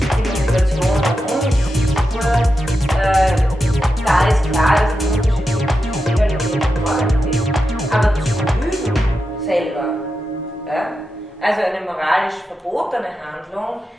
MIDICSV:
0, 0, Header, 1, 6, 480
1, 0, Start_track
1, 0, Key_signature, -5, "minor"
1, 0, Tempo, 465116
1, 1561, Time_signature, 4, 2, 24, 8
1, 11949, End_track
2, 0, Start_track
2, 0, Title_t, "Ambient pad"
2, 0, Program_c, 0, 92
2, 0, Note_on_c, 0, 63, 78
2, 0, Note_on_c, 0, 68, 81
2, 0, Note_on_c, 0, 73, 80
2, 0, Note_on_c, 0, 77, 87
2, 1550, Note_off_c, 0, 63, 0
2, 1561, Note_off_c, 0, 68, 0
2, 1562, Note_off_c, 0, 77, 0
2, 1563, Note_off_c, 0, 73, 0
2, 1563, Note_on_c, 0, 63, 80
2, 1945, Note_on_c, 0, 68, 76
2, 2499, Note_on_c, 0, 73, 95
2, 2746, Note_on_c, 0, 77, 93
2, 9230, Note_off_c, 0, 63, 0
2, 9242, Note_off_c, 0, 73, 0
2, 9242, Note_off_c, 0, 77, 0
2, 9242, Note_on_c, 0, 63, 77
2, 9243, Note_off_c, 0, 68, 0
2, 9322, Note_on_c, 0, 68, 78
2, 9396, Note_on_c, 0, 73, 77
2, 9460, Note_on_c, 0, 77, 79
2, 11121, Note_off_c, 0, 63, 0
2, 11121, Note_off_c, 0, 68, 0
2, 11121, Note_off_c, 0, 73, 0
2, 11121, Note_off_c, 0, 77, 0
2, 11949, End_track
3, 0, Start_track
3, 0, Title_t, "Analog synth pad"
3, 0, Program_c, 1, 89
3, 0, Note_on_c, 1, 56, 90
3, 0, Note_on_c, 1, 61, 84
3, 0, Note_on_c, 1, 65, 81
3, 0, Note_on_c, 1, 73, 98
3, 1520, Note_off_c, 1, 56, 0
3, 1520, Note_off_c, 1, 61, 0
3, 1521, Note_off_c, 1, 65, 0
3, 1550, Note_off_c, 1, 73, 0
3, 11949, End_track
4, 0, Start_track
4, 0, Title_t, "Acid bass"
4, 0, Program_c, 2, 38
4, 17, Note_on_c, 2, 49, 79
4, 75, Note_off_c, 2, 49, 0
4, 124, Note_on_c, 2, 46, 101
4, 196, Note_off_c, 2, 46, 0
4, 256, Note_on_c, 2, 58, 82
4, 365, Note_on_c, 2, 46, 81
4, 380, Note_off_c, 2, 58, 0
4, 436, Note_off_c, 2, 46, 0
4, 497, Note_on_c, 2, 46, 102
4, 604, Note_on_c, 2, 58, 86
4, 619, Note_off_c, 2, 46, 0
4, 647, Note_off_c, 2, 58, 0
4, 736, Note_on_c, 2, 51, 78
4, 824, Note_off_c, 2, 51, 0
4, 843, Note_on_c, 2, 46, 81
4, 916, Note_off_c, 2, 46, 0
4, 976, Note_on_c, 2, 49, 79
4, 1034, Note_off_c, 2, 49, 0
4, 1083, Note_on_c, 2, 46, 107
4, 1155, Note_off_c, 2, 46, 0
4, 1456, Note_on_c, 2, 44, 77
4, 1544, Note_off_c, 2, 44, 0
4, 1564, Note_on_c, 2, 46, 81
4, 1696, Note_on_c, 2, 58, 74
4, 1712, Note_off_c, 2, 46, 0
4, 1731, Note_off_c, 2, 58, 0
4, 1804, Note_on_c, 2, 46, 77
4, 1913, Note_off_c, 2, 46, 0
4, 1936, Note_on_c, 2, 49, 77
4, 1994, Note_off_c, 2, 49, 0
4, 2042, Note_on_c, 2, 46, 101
4, 2115, Note_off_c, 2, 46, 0
4, 2174, Note_on_c, 2, 58, 80
4, 2283, Note_on_c, 2, 46, 78
4, 2298, Note_off_c, 2, 58, 0
4, 2355, Note_off_c, 2, 46, 0
4, 2415, Note_on_c, 2, 46, 102
4, 2523, Note_on_c, 2, 58, 83
4, 2538, Note_off_c, 2, 46, 0
4, 2566, Note_off_c, 2, 58, 0
4, 2656, Note_on_c, 2, 51, 76
4, 2744, Note_off_c, 2, 51, 0
4, 2764, Note_on_c, 2, 46, 81
4, 2836, Note_off_c, 2, 46, 0
4, 2896, Note_on_c, 2, 49, 73
4, 2954, Note_off_c, 2, 49, 0
4, 3004, Note_on_c, 2, 46, 103
4, 3076, Note_off_c, 2, 46, 0
4, 3376, Note_on_c, 2, 44, 75
4, 3464, Note_off_c, 2, 44, 0
4, 3484, Note_on_c, 2, 46, 79
4, 3616, Note_on_c, 2, 58, 79
4, 3631, Note_off_c, 2, 46, 0
4, 3650, Note_off_c, 2, 58, 0
4, 3724, Note_on_c, 2, 46, 76
4, 3832, Note_off_c, 2, 46, 0
4, 3856, Note_on_c, 2, 49, 77
4, 3915, Note_off_c, 2, 49, 0
4, 3962, Note_on_c, 2, 46, 102
4, 4035, Note_off_c, 2, 46, 0
4, 4094, Note_on_c, 2, 58, 81
4, 4202, Note_on_c, 2, 46, 80
4, 4217, Note_off_c, 2, 58, 0
4, 4275, Note_off_c, 2, 46, 0
4, 4335, Note_on_c, 2, 46, 99
4, 4442, Note_on_c, 2, 58, 85
4, 4458, Note_off_c, 2, 46, 0
4, 4486, Note_off_c, 2, 58, 0
4, 4574, Note_on_c, 2, 51, 77
4, 4663, Note_off_c, 2, 51, 0
4, 4682, Note_on_c, 2, 46, 78
4, 4755, Note_off_c, 2, 46, 0
4, 4814, Note_on_c, 2, 49, 78
4, 4874, Note_off_c, 2, 49, 0
4, 4923, Note_on_c, 2, 46, 104
4, 4995, Note_off_c, 2, 46, 0
4, 5295, Note_on_c, 2, 44, 73
4, 5383, Note_off_c, 2, 44, 0
4, 5404, Note_on_c, 2, 46, 79
4, 5535, Note_on_c, 2, 58, 73
4, 5550, Note_off_c, 2, 46, 0
4, 5570, Note_off_c, 2, 58, 0
4, 5642, Note_on_c, 2, 46, 74
4, 5751, Note_off_c, 2, 46, 0
4, 5774, Note_on_c, 2, 49, 78
4, 5833, Note_off_c, 2, 49, 0
4, 5882, Note_on_c, 2, 46, 104
4, 5955, Note_off_c, 2, 46, 0
4, 6015, Note_on_c, 2, 58, 78
4, 6123, Note_on_c, 2, 46, 82
4, 6139, Note_off_c, 2, 58, 0
4, 6196, Note_off_c, 2, 46, 0
4, 6255, Note_on_c, 2, 46, 103
4, 6363, Note_on_c, 2, 58, 83
4, 6378, Note_off_c, 2, 46, 0
4, 6406, Note_off_c, 2, 58, 0
4, 6494, Note_on_c, 2, 51, 75
4, 6583, Note_off_c, 2, 51, 0
4, 6602, Note_on_c, 2, 46, 77
4, 6675, Note_off_c, 2, 46, 0
4, 6735, Note_on_c, 2, 49, 76
4, 6794, Note_off_c, 2, 49, 0
4, 6841, Note_on_c, 2, 46, 104
4, 6914, Note_off_c, 2, 46, 0
4, 7214, Note_on_c, 2, 44, 77
4, 7303, Note_off_c, 2, 44, 0
4, 7454, Note_on_c, 2, 58, 76
4, 7490, Note_off_c, 2, 58, 0
4, 7563, Note_on_c, 2, 46, 80
4, 7672, Note_off_c, 2, 46, 0
4, 7695, Note_on_c, 2, 49, 76
4, 7754, Note_off_c, 2, 49, 0
4, 7802, Note_on_c, 2, 46, 103
4, 7875, Note_off_c, 2, 46, 0
4, 7936, Note_on_c, 2, 58, 78
4, 8043, Note_on_c, 2, 46, 77
4, 8058, Note_off_c, 2, 58, 0
4, 8115, Note_off_c, 2, 46, 0
4, 8175, Note_on_c, 2, 46, 100
4, 8284, Note_on_c, 2, 58, 82
4, 8299, Note_off_c, 2, 46, 0
4, 8327, Note_off_c, 2, 58, 0
4, 8415, Note_on_c, 2, 51, 75
4, 8503, Note_off_c, 2, 51, 0
4, 8522, Note_on_c, 2, 46, 79
4, 8595, Note_off_c, 2, 46, 0
4, 8654, Note_on_c, 2, 49, 76
4, 8713, Note_off_c, 2, 49, 0
4, 8763, Note_on_c, 2, 46, 106
4, 8835, Note_off_c, 2, 46, 0
4, 9135, Note_on_c, 2, 44, 75
4, 9223, Note_off_c, 2, 44, 0
4, 11949, End_track
5, 0, Start_track
5, 0, Title_t, "Analog synth bass"
5, 0, Program_c, 3, 38
5, 363, Note_on_c, 3, 34, 96
5, 535, Note_off_c, 3, 34, 0
5, 844, Note_on_c, 3, 34, 83
5, 1015, Note_off_c, 3, 34, 0
5, 1803, Note_on_c, 3, 34, 99
5, 1975, Note_off_c, 3, 34, 0
5, 2282, Note_on_c, 3, 34, 89
5, 2455, Note_off_c, 3, 34, 0
5, 2762, Note_on_c, 3, 34, 82
5, 2935, Note_off_c, 3, 34, 0
5, 3243, Note_on_c, 3, 34, 82
5, 3415, Note_off_c, 3, 34, 0
5, 3723, Note_on_c, 3, 34, 97
5, 3895, Note_off_c, 3, 34, 0
5, 4202, Note_on_c, 3, 34, 90
5, 4375, Note_off_c, 3, 34, 0
5, 4683, Note_on_c, 3, 34, 81
5, 4855, Note_off_c, 3, 34, 0
5, 5162, Note_on_c, 3, 34, 82
5, 5335, Note_off_c, 3, 34, 0
5, 9242, Note_on_c, 3, 34, 97
5, 9465, Note_off_c, 3, 34, 0
5, 11949, End_track
6, 0, Start_track
6, 0, Title_t, "Drums"
6, 16, Note_on_c, 9, 38, 64
6, 16, Note_on_c, 9, 42, 40
6, 22, Note_on_c, 9, 69, 38
6, 118, Note_on_c, 9, 39, 122
6, 119, Note_off_c, 9, 38, 0
6, 119, Note_off_c, 9, 42, 0
6, 122, Note_on_c, 9, 36, 117
6, 122, Note_on_c, 9, 42, 83
6, 125, Note_off_c, 9, 69, 0
6, 126, Note_on_c, 9, 69, 55
6, 221, Note_off_c, 9, 39, 0
6, 225, Note_off_c, 9, 36, 0
6, 226, Note_off_c, 9, 42, 0
6, 229, Note_off_c, 9, 69, 0
6, 254, Note_on_c, 9, 69, 23
6, 255, Note_on_c, 9, 38, 65
6, 255, Note_on_c, 9, 42, 60
6, 358, Note_off_c, 9, 69, 0
6, 359, Note_off_c, 9, 38, 0
6, 359, Note_off_c, 9, 42, 0
6, 363, Note_on_c, 9, 46, 99
6, 365, Note_on_c, 9, 69, 103
6, 466, Note_off_c, 9, 46, 0
6, 468, Note_off_c, 9, 69, 0
6, 496, Note_on_c, 9, 37, 70
6, 496, Note_on_c, 9, 42, 39
6, 503, Note_on_c, 9, 69, 43
6, 598, Note_off_c, 9, 69, 0
6, 598, Note_on_c, 9, 69, 55
6, 599, Note_off_c, 9, 37, 0
6, 599, Note_off_c, 9, 42, 0
6, 602, Note_on_c, 9, 36, 116
6, 603, Note_on_c, 9, 42, 85
6, 702, Note_off_c, 9, 69, 0
6, 706, Note_off_c, 9, 36, 0
6, 706, Note_off_c, 9, 42, 0
6, 736, Note_on_c, 9, 42, 41
6, 737, Note_on_c, 9, 69, 27
6, 839, Note_off_c, 9, 42, 0
6, 841, Note_off_c, 9, 69, 0
6, 844, Note_on_c, 9, 38, 36
6, 844, Note_on_c, 9, 45, 92
6, 844, Note_on_c, 9, 46, 102
6, 847, Note_on_c, 9, 69, 85
6, 947, Note_off_c, 9, 38, 0
6, 947, Note_off_c, 9, 45, 0
6, 947, Note_off_c, 9, 46, 0
6, 950, Note_off_c, 9, 69, 0
6, 971, Note_on_c, 9, 39, 39
6, 976, Note_on_c, 9, 42, 40
6, 976, Note_on_c, 9, 45, 82
6, 986, Note_on_c, 9, 69, 36
6, 1075, Note_off_c, 9, 39, 0
6, 1079, Note_off_c, 9, 42, 0
6, 1079, Note_off_c, 9, 45, 0
6, 1079, Note_on_c, 9, 39, 123
6, 1083, Note_on_c, 9, 42, 88
6, 1087, Note_off_c, 9, 69, 0
6, 1087, Note_on_c, 9, 69, 50
6, 1182, Note_off_c, 9, 39, 0
6, 1186, Note_off_c, 9, 42, 0
6, 1190, Note_off_c, 9, 69, 0
6, 1214, Note_on_c, 9, 69, 26
6, 1215, Note_on_c, 9, 37, 69
6, 1215, Note_on_c, 9, 42, 40
6, 1318, Note_off_c, 9, 37, 0
6, 1318, Note_off_c, 9, 42, 0
6, 1318, Note_off_c, 9, 69, 0
6, 1322, Note_on_c, 9, 46, 103
6, 1326, Note_on_c, 9, 69, 88
6, 1425, Note_off_c, 9, 46, 0
6, 1429, Note_off_c, 9, 69, 0
6, 1455, Note_on_c, 9, 42, 59
6, 1455, Note_on_c, 9, 69, 41
6, 1558, Note_off_c, 9, 42, 0
6, 1558, Note_off_c, 9, 69, 0
6, 1562, Note_on_c, 9, 42, 80
6, 1562, Note_on_c, 9, 49, 96
6, 1563, Note_on_c, 9, 36, 110
6, 1565, Note_on_c, 9, 69, 51
6, 1665, Note_off_c, 9, 42, 0
6, 1665, Note_off_c, 9, 49, 0
6, 1666, Note_off_c, 9, 36, 0
6, 1669, Note_off_c, 9, 69, 0
6, 1695, Note_on_c, 9, 42, 36
6, 1704, Note_on_c, 9, 69, 25
6, 1798, Note_off_c, 9, 42, 0
6, 1799, Note_off_c, 9, 69, 0
6, 1799, Note_on_c, 9, 69, 89
6, 1802, Note_on_c, 9, 45, 89
6, 1802, Note_on_c, 9, 46, 107
6, 1902, Note_off_c, 9, 69, 0
6, 1905, Note_off_c, 9, 45, 0
6, 1905, Note_off_c, 9, 46, 0
6, 1935, Note_on_c, 9, 42, 38
6, 1935, Note_on_c, 9, 69, 41
6, 2038, Note_off_c, 9, 42, 0
6, 2038, Note_off_c, 9, 69, 0
6, 2038, Note_on_c, 9, 39, 116
6, 2041, Note_on_c, 9, 69, 49
6, 2042, Note_on_c, 9, 36, 114
6, 2042, Note_on_c, 9, 42, 78
6, 2141, Note_off_c, 9, 39, 0
6, 2144, Note_off_c, 9, 69, 0
6, 2145, Note_off_c, 9, 42, 0
6, 2146, Note_off_c, 9, 36, 0
6, 2175, Note_on_c, 9, 42, 56
6, 2176, Note_on_c, 9, 69, 23
6, 2278, Note_off_c, 9, 42, 0
6, 2279, Note_off_c, 9, 69, 0
6, 2282, Note_on_c, 9, 46, 97
6, 2290, Note_on_c, 9, 69, 98
6, 2386, Note_off_c, 9, 46, 0
6, 2393, Note_off_c, 9, 69, 0
6, 2409, Note_on_c, 9, 69, 36
6, 2414, Note_on_c, 9, 37, 65
6, 2414, Note_on_c, 9, 42, 38
6, 2512, Note_off_c, 9, 69, 0
6, 2517, Note_off_c, 9, 37, 0
6, 2517, Note_off_c, 9, 42, 0
6, 2522, Note_on_c, 9, 36, 113
6, 2522, Note_on_c, 9, 42, 83
6, 2529, Note_on_c, 9, 69, 53
6, 2625, Note_off_c, 9, 36, 0
6, 2625, Note_off_c, 9, 42, 0
6, 2632, Note_off_c, 9, 69, 0
6, 2655, Note_on_c, 9, 42, 38
6, 2655, Note_on_c, 9, 69, 27
6, 2758, Note_off_c, 9, 42, 0
6, 2758, Note_off_c, 9, 69, 0
6, 2760, Note_on_c, 9, 69, 90
6, 2762, Note_on_c, 9, 37, 58
6, 2762, Note_on_c, 9, 46, 101
6, 2863, Note_off_c, 9, 69, 0
6, 2865, Note_off_c, 9, 37, 0
6, 2865, Note_off_c, 9, 46, 0
6, 2895, Note_on_c, 9, 42, 39
6, 2905, Note_on_c, 9, 69, 40
6, 2993, Note_off_c, 9, 69, 0
6, 2993, Note_on_c, 9, 69, 50
6, 2997, Note_on_c, 9, 39, 122
6, 2998, Note_off_c, 9, 42, 0
6, 3002, Note_on_c, 9, 36, 118
6, 3002, Note_on_c, 9, 42, 81
6, 3096, Note_off_c, 9, 69, 0
6, 3100, Note_off_c, 9, 39, 0
6, 3105, Note_off_c, 9, 36, 0
6, 3105, Note_off_c, 9, 42, 0
6, 3134, Note_on_c, 9, 37, 60
6, 3134, Note_on_c, 9, 42, 37
6, 3134, Note_on_c, 9, 45, 80
6, 3145, Note_on_c, 9, 69, 27
6, 3238, Note_off_c, 9, 37, 0
6, 3238, Note_off_c, 9, 42, 0
6, 3238, Note_off_c, 9, 45, 0
6, 3240, Note_on_c, 9, 46, 101
6, 3243, Note_off_c, 9, 69, 0
6, 3243, Note_on_c, 9, 69, 85
6, 3344, Note_off_c, 9, 46, 0
6, 3346, Note_off_c, 9, 69, 0
6, 3375, Note_on_c, 9, 42, 57
6, 3381, Note_on_c, 9, 69, 42
6, 3478, Note_off_c, 9, 42, 0
6, 3481, Note_on_c, 9, 42, 76
6, 3482, Note_on_c, 9, 36, 113
6, 3484, Note_off_c, 9, 69, 0
6, 3486, Note_on_c, 9, 69, 51
6, 3584, Note_off_c, 9, 42, 0
6, 3585, Note_off_c, 9, 36, 0
6, 3589, Note_off_c, 9, 69, 0
6, 3613, Note_on_c, 9, 69, 28
6, 3614, Note_on_c, 9, 42, 36
6, 3716, Note_off_c, 9, 69, 0
6, 3717, Note_off_c, 9, 42, 0
6, 3721, Note_on_c, 9, 45, 90
6, 3721, Note_on_c, 9, 46, 110
6, 3726, Note_on_c, 9, 69, 93
6, 3824, Note_off_c, 9, 45, 0
6, 3824, Note_off_c, 9, 46, 0
6, 3829, Note_off_c, 9, 69, 0
6, 3855, Note_on_c, 9, 42, 37
6, 3855, Note_on_c, 9, 69, 38
6, 3957, Note_on_c, 9, 39, 118
6, 3958, Note_off_c, 9, 42, 0
6, 3958, Note_off_c, 9, 69, 0
6, 3962, Note_on_c, 9, 36, 122
6, 3962, Note_on_c, 9, 42, 76
6, 3966, Note_on_c, 9, 69, 56
6, 4061, Note_off_c, 9, 39, 0
6, 4065, Note_off_c, 9, 36, 0
6, 4065, Note_off_c, 9, 42, 0
6, 4069, Note_off_c, 9, 69, 0
6, 4094, Note_on_c, 9, 42, 54
6, 4098, Note_on_c, 9, 69, 27
6, 4197, Note_off_c, 9, 42, 0
6, 4199, Note_off_c, 9, 69, 0
6, 4199, Note_on_c, 9, 69, 101
6, 4201, Note_on_c, 9, 46, 100
6, 4303, Note_off_c, 9, 69, 0
6, 4304, Note_off_c, 9, 46, 0
6, 4334, Note_on_c, 9, 37, 61
6, 4334, Note_on_c, 9, 42, 36
6, 4337, Note_on_c, 9, 69, 45
6, 4437, Note_off_c, 9, 37, 0
6, 4437, Note_off_c, 9, 42, 0
6, 4440, Note_off_c, 9, 69, 0
6, 4441, Note_on_c, 9, 42, 80
6, 4442, Note_on_c, 9, 36, 123
6, 4443, Note_on_c, 9, 69, 57
6, 4544, Note_off_c, 9, 42, 0
6, 4545, Note_off_c, 9, 36, 0
6, 4546, Note_off_c, 9, 69, 0
6, 4574, Note_on_c, 9, 42, 37
6, 4576, Note_on_c, 9, 69, 27
6, 4677, Note_off_c, 9, 42, 0
6, 4679, Note_off_c, 9, 69, 0
6, 4681, Note_on_c, 9, 45, 88
6, 4681, Note_on_c, 9, 46, 110
6, 4685, Note_on_c, 9, 69, 94
6, 4784, Note_off_c, 9, 45, 0
6, 4784, Note_off_c, 9, 46, 0
6, 4789, Note_off_c, 9, 69, 0
6, 4810, Note_on_c, 9, 39, 37
6, 4810, Note_on_c, 9, 69, 45
6, 4815, Note_on_c, 9, 42, 38
6, 4815, Note_on_c, 9, 45, 84
6, 4913, Note_off_c, 9, 39, 0
6, 4913, Note_off_c, 9, 69, 0
6, 4917, Note_on_c, 9, 39, 127
6, 4918, Note_off_c, 9, 42, 0
6, 4918, Note_off_c, 9, 45, 0
6, 4921, Note_on_c, 9, 36, 116
6, 4922, Note_on_c, 9, 42, 82
6, 4925, Note_on_c, 9, 69, 55
6, 5021, Note_off_c, 9, 39, 0
6, 5025, Note_off_c, 9, 36, 0
6, 5025, Note_off_c, 9, 42, 0
6, 5029, Note_off_c, 9, 69, 0
6, 5054, Note_on_c, 9, 69, 26
6, 5055, Note_on_c, 9, 37, 59
6, 5055, Note_on_c, 9, 42, 38
6, 5157, Note_off_c, 9, 69, 0
6, 5158, Note_off_c, 9, 37, 0
6, 5158, Note_off_c, 9, 42, 0
6, 5161, Note_on_c, 9, 46, 106
6, 5161, Note_on_c, 9, 69, 97
6, 5264, Note_off_c, 9, 69, 0
6, 5265, Note_off_c, 9, 46, 0
6, 5289, Note_on_c, 9, 69, 37
6, 5294, Note_on_c, 9, 42, 53
6, 5392, Note_off_c, 9, 69, 0
6, 5397, Note_off_c, 9, 42, 0
6, 5401, Note_on_c, 9, 36, 117
6, 5401, Note_on_c, 9, 42, 75
6, 5505, Note_off_c, 9, 36, 0
6, 5505, Note_off_c, 9, 42, 0
6, 5534, Note_on_c, 9, 42, 34
6, 5638, Note_off_c, 9, 42, 0
6, 5642, Note_on_c, 9, 45, 97
6, 5642, Note_on_c, 9, 46, 115
6, 5745, Note_off_c, 9, 45, 0
6, 5745, Note_off_c, 9, 46, 0
6, 5775, Note_on_c, 9, 42, 36
6, 5877, Note_on_c, 9, 39, 116
6, 5878, Note_off_c, 9, 42, 0
6, 5881, Note_on_c, 9, 36, 121
6, 5882, Note_on_c, 9, 42, 77
6, 5981, Note_off_c, 9, 39, 0
6, 5985, Note_off_c, 9, 36, 0
6, 5985, Note_off_c, 9, 42, 0
6, 6014, Note_on_c, 9, 42, 52
6, 6117, Note_off_c, 9, 42, 0
6, 6122, Note_on_c, 9, 46, 104
6, 6225, Note_off_c, 9, 46, 0
6, 6255, Note_on_c, 9, 37, 62
6, 6358, Note_off_c, 9, 37, 0
6, 6362, Note_on_c, 9, 36, 121
6, 6362, Note_on_c, 9, 42, 77
6, 6465, Note_off_c, 9, 36, 0
6, 6466, Note_off_c, 9, 42, 0
6, 6495, Note_on_c, 9, 42, 34
6, 6599, Note_off_c, 9, 42, 0
6, 6602, Note_on_c, 9, 37, 57
6, 6602, Note_on_c, 9, 46, 108
6, 6705, Note_off_c, 9, 37, 0
6, 6705, Note_off_c, 9, 46, 0
6, 6838, Note_on_c, 9, 39, 124
6, 6842, Note_on_c, 9, 36, 126
6, 6843, Note_on_c, 9, 42, 76
6, 6941, Note_off_c, 9, 39, 0
6, 6945, Note_off_c, 9, 36, 0
6, 6946, Note_off_c, 9, 42, 0
6, 6975, Note_on_c, 9, 37, 58
6, 6975, Note_on_c, 9, 42, 34
6, 6975, Note_on_c, 9, 45, 88
6, 7078, Note_off_c, 9, 37, 0
6, 7078, Note_off_c, 9, 42, 0
6, 7078, Note_off_c, 9, 45, 0
6, 7081, Note_on_c, 9, 46, 105
6, 7185, Note_off_c, 9, 46, 0
6, 7214, Note_on_c, 9, 42, 54
6, 7317, Note_off_c, 9, 42, 0
6, 7322, Note_on_c, 9, 36, 121
6, 7322, Note_on_c, 9, 42, 70
6, 7425, Note_off_c, 9, 36, 0
6, 7425, Note_off_c, 9, 42, 0
6, 7455, Note_on_c, 9, 42, 34
6, 7558, Note_off_c, 9, 42, 0
6, 7562, Note_on_c, 9, 45, 96
6, 7562, Note_on_c, 9, 46, 112
6, 7665, Note_off_c, 9, 45, 0
6, 7665, Note_off_c, 9, 46, 0
6, 7694, Note_on_c, 9, 42, 34
6, 7797, Note_on_c, 9, 39, 114
6, 7798, Note_off_c, 9, 42, 0
6, 7801, Note_on_c, 9, 42, 73
6, 7802, Note_on_c, 9, 36, 121
6, 7900, Note_off_c, 9, 39, 0
6, 7904, Note_off_c, 9, 42, 0
6, 7905, Note_off_c, 9, 36, 0
6, 7934, Note_on_c, 9, 42, 49
6, 8037, Note_off_c, 9, 42, 0
6, 8041, Note_on_c, 9, 46, 101
6, 8145, Note_off_c, 9, 46, 0
6, 8174, Note_on_c, 9, 37, 61
6, 8277, Note_off_c, 9, 37, 0
6, 8282, Note_on_c, 9, 36, 119
6, 8282, Note_on_c, 9, 42, 76
6, 8385, Note_off_c, 9, 36, 0
6, 8385, Note_off_c, 9, 42, 0
6, 8414, Note_on_c, 9, 42, 35
6, 8517, Note_off_c, 9, 42, 0
6, 8522, Note_on_c, 9, 45, 94
6, 8522, Note_on_c, 9, 46, 108
6, 8625, Note_off_c, 9, 45, 0
6, 8625, Note_off_c, 9, 46, 0
6, 8650, Note_on_c, 9, 39, 36
6, 8655, Note_on_c, 9, 42, 36
6, 8655, Note_on_c, 9, 45, 88
6, 8754, Note_off_c, 9, 39, 0
6, 8758, Note_off_c, 9, 42, 0
6, 8758, Note_off_c, 9, 45, 0
6, 8758, Note_on_c, 9, 39, 121
6, 8762, Note_on_c, 9, 36, 119
6, 8763, Note_on_c, 9, 42, 79
6, 8861, Note_off_c, 9, 39, 0
6, 8865, Note_off_c, 9, 36, 0
6, 8866, Note_off_c, 9, 42, 0
6, 8896, Note_on_c, 9, 37, 60
6, 8896, Note_on_c, 9, 42, 35
6, 8999, Note_off_c, 9, 37, 0
6, 8999, Note_off_c, 9, 42, 0
6, 9003, Note_on_c, 9, 46, 102
6, 9106, Note_off_c, 9, 46, 0
6, 9136, Note_on_c, 9, 42, 52
6, 9239, Note_off_c, 9, 42, 0
6, 9242, Note_on_c, 9, 36, 99
6, 9242, Note_on_c, 9, 38, 99
6, 9345, Note_off_c, 9, 36, 0
6, 9345, Note_off_c, 9, 38, 0
6, 11949, End_track
0, 0, End_of_file